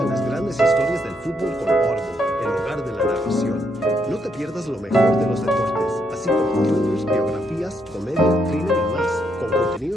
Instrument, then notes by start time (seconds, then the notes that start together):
grand piano
Already playing: E4 G#4 C#5
0.00 C#3 G#3
0.07 B2 E5
0.59 G#4 B4 E5
1.41 C#4 G#4
1.67 G#4 B4 E5
2.19 C#5
2.45 A#4
3.00 C5
3.04 F4 G#4
3.26 A#2 G#3
3.33 C4 C#4
3.82 G#4 C5 D#5
4.91 A2 B2 G3 C#4 E5
4.95 G4 C#5 F#5
5.48 C#5
5.75 A4
6.27 D#4 G4 C5
6.53 G#2 G3 A#3
6.59 C4
7.07 G4 C5 D#5
8.16 F2 F3 C4 D#4 A4 C5 D#5
8.69 C5
8.98 A#4
9.52 F4 G#4 C5